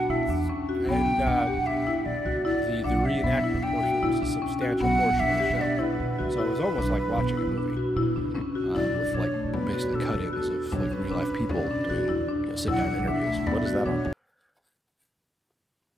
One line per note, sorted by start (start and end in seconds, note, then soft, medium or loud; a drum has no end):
0.00 0.12 F#5 medium
0.09 0.18 B2 medium
0.09 0.23 E4 medium
0.09 0.30 E5 medium
0.28 0.46 E2 medium
0.28 0.43 D4 medium
0.49 0.62 C#4 medium
0.69 0.82 F#4 medium
0.87 1.05 B1 medium
0.87 1.14 B3 medium
0.87 1.28 G5 medium
1.17 1.26 B1 medium
1.27 1.45 B2 medium
1.27 1.40 D4 medium
1.27 1.68 F#5 medium
1.47 1.60 G4 medium
1.57 2.02 B2 medium
1.66 1.80 D4 medium
1.66 2.07 E5 medium
1.87 2.13 E4 medium
2.05 2.15 B2 medium
2.05 2.45 D5 medium
2.25 2.43 C#2 medium
2.25 2.39 F#4 medium
2.45 2.71 E4 medium
2.45 2.86 D5 medium
2.84 3.02 B1 medium
2.84 3.10 D4 medium
2.84 3.07 F#5 medium
3.05 3.64 E5 medium
3.14 3.23 B1 medium
3.24 3.42 B2 medium
3.24 3.37 B3 medium
3.44 3.57 E4 medium
3.54 3.99 B2 medium
3.63 3.76 D4 medium
3.63 4.42 G5 medium
3.83 3.96 F#4 medium
4.02 4.11 B2 medium
4.02 4.16 E4 medium
4.22 4.40 C#2 medium
4.22 4.35 D4 medium
4.42 4.55 C#4 medium
4.61 4.74 F#4 medium
4.80 4.98 B1 medium
4.80 5.07 B3 medium
4.80 5.21 F#5 medium
5.11 5.20 B1 medium
5.20 5.38 B2 medium
5.20 5.33 D4 medium
5.20 5.63 E5 medium
5.40 5.53 G4 medium
5.50 5.95 B2 medium
5.59 5.72 D4 medium
5.59 5.83 D5 medium
5.79 6.05 E4 medium
5.79 8.37 B4 medium
6.00 6.08 B2 medium
6.19 6.37 C#2 medium
6.19 6.32 F#4 medium
6.38 6.64 E4 medium
6.78 6.96 B1 medium
6.78 7.04 D4 medium
7.08 7.17 B1 medium
7.17 7.35 B2 medium
7.17 7.31 B3 medium
7.37 7.50 E4 medium
7.47 7.92 B2 medium
7.58 7.70 D4 medium
7.77 7.90 F#4 medium
7.96 8.05 B2 medium
7.96 8.09 E4 medium
8.16 8.34 C#2 medium
8.16 8.29 D4 medium
8.35 8.48 C#4 medium
8.55 8.68 F#4 medium
8.75 8.93 B1 medium
8.75 8.88 E4 medium
8.75 9.17 D5 medium
8.75 frame drum soft
8.95 9.07 D4 soft
9.05 9.14 B1 medium
9.14 9.32 B2 medium
9.14 9.27 D4 medium
9.14 9.56 C#5 medium
9.14 frame drum soft
9.34 9.47 A3 soft
9.34 frame drum soft
9.44 9.89 B2 medium
9.54 9.67 B3 medium
9.54 9.97 B4 medium
9.54 frame drum medium
9.74 9.86 F#4 medium
9.93 10.02 B2 medium
9.93 10.19 D4 medium
9.93 10.33 A4 medium
10.13 10.31 E2 medium
10.33 10.58 F#4 medium
10.33 10.70 A4 medium
10.72 10.90 B1 medium
10.72 10.85 D4 medium
10.72 10.95 C#5 medium
10.72 frame drum medium
10.91 11.04 C#4 medium
10.91 11.52 B4 medium
11.02 11.10 B1 medium
11.11 11.29 B2 medium
11.11 11.37 D4 medium
11.11 frame drum soft
11.30 frame drum soft
11.41 11.86 B2 medium
11.49 11.64 C#4 medium
11.49 12.29 D5 medium
11.49 frame drum medium
11.71 11.83 D4 medium
11.90 11.99 B2 medium
11.90 12.02 F#4 medium
12.08 12.27 E2 medium
12.08 12.22 E4 medium
12.08 frame drum soft
12.28 12.54 D4 medium
12.67 12.86 B1 medium
12.67 12.81 E4 medium
12.67 13.09 F#5 medium
12.67 frame drum medium
12.88 13.01 D4 soft
12.98 13.07 B1 medium
13.07 13.25 B2 medium
13.07 13.20 D4 medium
13.07 13.48 E5 medium
13.07 frame drum soft
13.27 13.40 A3 medium
13.27 frame drum soft
13.37 13.82 B2 medium
13.47 13.60 B3 medium
13.47 13.87 D5 medium
13.47 frame drum medium
13.66 13.79 F#4 medium
13.85 13.94 B2 medium
13.85 14.12 D4 medium
13.85 14.13 C#5 medium
14.05 14.13 E2 medium
14.05 frame drum soft